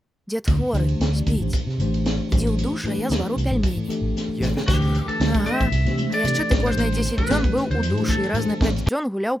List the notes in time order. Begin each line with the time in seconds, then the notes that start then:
0.48 D2, kick, hi-hat pedal, ride
0.73 D2 E3 A3 D4 G4 C5, hi-hat pedal, ride
0.88 ride
1.00 D2, snare, hi-hat pedal, ride
1.14 E3 A3 D4 G4 D5
1.26 D2, kick, hi-hat pedal, ride
1.40 A1 E3 A3 D4 G4 C5
1.53 C5, kick, hi-hat pedal, ride
1.67 C3, snare
1.78 A1 E3 A3 D4 G4 C5, hi-hat pedal, ride
1.94 ride
2.06 snare, hi-hat pedal, ride
2.31 A1 E3 A3 D4 G4 C5, kick, hi-hat pedal, ride
2.47 ride
2.59 hi-hat pedal, ride
2.84 A2 E3 A3 D4 G4 B4, hi-hat pedal, ride
2.98 muted fretless electric bass stroke
3.10 E2, snare, hi-hat pedal, ride
3.24 E3 A3 D4 G4 B4
3.36 C2, hi-hat pedal, ride
3.49 A1 E3 A3 D4 G4 C5
3.63 kick, hi-hat pedal, ride
3.77 A2
3.88 E3 A3 D4 G4 A4, muted fretless electric bass stroke, hi-hat pedal, ride
4.01 A1
4.17 snare, hi-hat pedal
4.28 muted fretless electric bass stroke
4.41 A1, snare, hi-hat pedal
4.57 snare
4.66 D2 E3 A3 D4 G4 C5, kick, crash
4.82 ride
4.94 hi-hat pedal
5.07 E3 A3 D4 G4 A4 B4, muted fretless electric bass stroke, ride
5.19 D2 E3 A3 D4 G4 A4, snare, hi-hat pedal, ride, high conga
5.35 kick, ride
5.46 E5, muted fretless electric bass stroke, hi-hat pedal, muted conga
5.60 A1, kick, ride
5.72 C2, hi-hat pedal, ride, muted conga
5.85 C3 E3 A3 D4 G4 C5, snare, ride
5.97 hi-hat pedal, muted conga, high conga
6.12 D5, ride
6.23 C3 E3 A3 D4 G4 A4, hi-hat pedal, ride, high conga
6.39 muted fretless electric bass stroke, ride
6.50 A1 E3 A3 D4 G4 C5, kick, snare, hi-hat pedal
6.66 C5, ride
6.76 A1 C5, hi-hat pedal, ride
6.92 snare, ride
7.02 snare, hi-hat pedal, low conga
7.17 E3 A3 D4 G4 B4 C5, kick, ride
7.28 A1 E3 A3 D4 G4, snare, hi-hat pedal, ride, high conga
7.44 kick, ride
7.55 muted fretless electric bass stroke, snare, hi-hat pedal, muted conga
7.70 E2 C5, ride
7.81 hi-hat pedal, ride, muted conga, low conga
7.95 A2 E3 A3 D4 G4 C5, ride
8.09 A4, kick, hi-hat pedal
8.23 ride
8.33 A2 E3 A3 D4 G4 C5, hi-hat pedal, ride, high conga
8.48 muted fretless electric bass stroke, ride
8.61 A1, kick, snare, hi-hat pedal
8.76 snare, ride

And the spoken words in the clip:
Дзед хворы, спіць. Ідзі ў душ, а я звару пяльмені. Я вячэраў. Ага, а яшчэ ты кожныя 10 дзён быў у душы і раз на 5 дзён гуляў